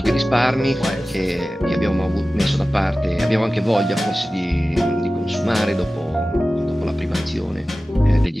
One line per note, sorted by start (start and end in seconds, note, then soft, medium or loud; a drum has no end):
0.04 1.32 A#1 medium
0.04 1.61 G#3 soft
0.04 1.59 C#4 soft
0.04 1.61 D4 soft
0.04 1.62 F#4 medium
0.04 brush sweep soft
0.04 snare soft
0.09 0.56 C#5 medium
0.60 0.83 B4 medium
0.83 1.38 B4 medium
0.83 snare soft
0.83 hi-hat pedal soft
1.36 1.63 A#4 medium
1.36 muted upright bass stroke soft
1.60 2.35 D#2 medium
1.60 4.76 F3 soft
1.60 4.73 F#3 soft
1.60 3.15 A#3 soft
1.60 4.73 C#4 soft
1.60 2.81 C#5 medium
1.60 brush sweep soft
2.39 3.14 C#2 medium
2.39 snare soft
2.39 hi-hat pedal soft
2.85 2.94 D5 soft
2.96 3.20 D#5 medium
3.17 4.47 A#2 medium
3.17 4.74 A#3 soft
3.17 4.77 D#4 soft
3.17 brush sweep soft
3.17 snare soft
3.21 3.75 D#5 medium
3.75 3.99 F5 medium
3.97 snare soft
3.97 hi-hat pedal soft
4.01 4.61 F#5 medium
4.50 4.74 D2 medium
4.74 5.77 F#2 medium
4.74 6.34 F#3 soft
4.74 6.31 A#3 soft
4.74 6.32 C#4 soft
4.74 6.32 F4 medium
4.74 brush sweep soft
4.74 snare soft
4.80 5.28 F5 medium
5.34 5.58 D#5 medium
5.55 snare soft
5.55 hi-hat pedal soft
5.61 6.08 C#5 medium
5.83 6.07 A#2 soft
6.08 6.33 E2 medium
6.14 6.36 F5 medium
6.33 7.91 D#2 medium
6.33 7.87 G3 soft
6.33 7.91 A#3 soft
6.33 7.95 C#4 soft
6.33 7.94 F4 soft
6.33 brush sweep soft
6.40 7.68 D#5 medium
7.14 snare soft
7.14 hi-hat pedal soft
7.68 snare soft
7.89 8.26 G3 medium
7.93 8.26 G#1 medium
7.93 8.26 A#3 soft
7.93 8.26 C4 soft
7.93 brush sweep soft
8.00 8.26 D#4 medium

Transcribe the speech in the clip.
di risparmi essere, che, sì. che, abbiamo messo da parte, abbiamo anche voglia forse di, di consumare dopo, dopo la privazione eh, degli